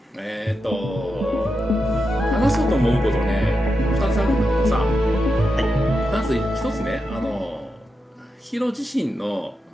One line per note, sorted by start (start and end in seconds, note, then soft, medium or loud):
0.47 8.31 A1 medium
0.47 0.53 A2 medium
0.47 8.34 A3 medium
0.47 8.34 G#5 medium
0.71 0.78 A3 loud
0.84 0.93 C#3 medium
0.89 5.73 B4 medium
0.96 1.02 C#3 medium
1.05 8.33 E4 medium
1.21 1.24 G#3 medium
1.21 1.47 C#5 medium
1.33 1.39 C#4 medium
1.45 1.51 A2 medium
1.45 1.59 D#5 loud
1.57 1.94 E5 loud
1.70 1.76 A3 loud
1.82 1.91 C#3 medium
1.94 2.00 C#3 medium
1.94 2.06 E5 loud
2.07 2.21 F#5 loud
2.19 2.23 G#3 medium
2.19 6.05 C#5 medium
2.19 2.68 G#5 loud
2.31 2.37 C#4 medium
2.43 2.50 A2 medium
2.68 2.74 A3 loud
2.80 2.90 C#3 medium
2.93 2.99 C#3 medium
3.17 3.21 G#3 medium
3.30 3.36 C#4 medium
3.42 3.48 A2 medium
3.67 3.73 A3 loud
3.79 3.88 C#3 medium
3.91 3.97 C#3 medium
4.16 4.19 G#3 medium
4.16 4.82 B4 loud
4.28 4.34 C#4 medium
4.40 4.46 A2 medium
4.64 4.71 A3 loud
4.77 4.86 C#3 medium
4.82 5.16 A4 loud
4.89 4.95 C#3 medium
5.14 5.18 G#3 medium
5.14 5.40 C#5 medium
5.26 5.32 C#4 medium
5.38 5.45 A2 medium
5.38 5.90 D#5 loud
5.57 8.33 A4 medium
5.63 5.69 A3 loud
5.75 5.85 C#3 medium
5.87 5.94 C#3 medium
5.87 6.12 E5 loud
5.87 8.34 E5 medium
6.12 6.16 G#3 medium
6.12 7.81 E5 loud
6.25 6.31 C#4 medium
6.37 6.43 A2 medium
6.61 6.68 A3 loud
6.74 6.83 C#3 medium
6.86 6.92 C#3 medium
7.10 7.14 G#3 medium
7.22 7.29 C#4 medium
7.35 7.41 A2 medium
7.60 7.66 A2 medium
7.72 7.78 A2 loud
7.84 7.91 A3 medium
8.09 8.18 A3 loud
8.21 8.27 A2 medium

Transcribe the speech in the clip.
えっ、ー、と話そうと思うことね 2つあるんだけどさ、はい、まず1つねあの ヒロ自身の、